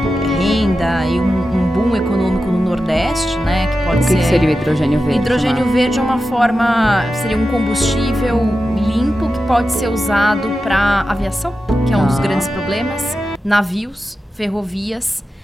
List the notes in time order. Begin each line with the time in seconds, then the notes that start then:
Already playing: C#4 A5
0.02 F#1 F#2 F#3 E4 F#4 A4 C#5 E5
0.51 C#2
0.79 B3
1.53 B3
1.98 F#3 E4 A4
2.48 A3
2.95 F#1 E4
3.44 F#1 D4
3.92 B1 B2 A3 D4 B4 F#5 A5
4.41 F#2
4.69 B3
5.42 B3
5.87 A3 D4 B4
6.37 A3
6.83 B1 D4
7.31 C#2 C#4
7.80 F#1 F#2 F#3 E4 F#4 A4 C#5 E5
8.29 C#2 A3
9.27 B3
9.74 F#3 C#4 E4 A4 F#5
10.72 F#1
11.19 A1
11.69 B1 B2 A3 B3 D4 B4 D5
12.16 F#2 D4
13.14 E4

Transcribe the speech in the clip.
renda e um, um, boom econômico no Nordeste, né? Que pode o que ser. O que seria o hidrogênio verde? Hidrogênio verde é uma forma, seria um combustível limpo que pode ser usado para aviação, que é um dos tá. grandes problemas, navios, ferrovias.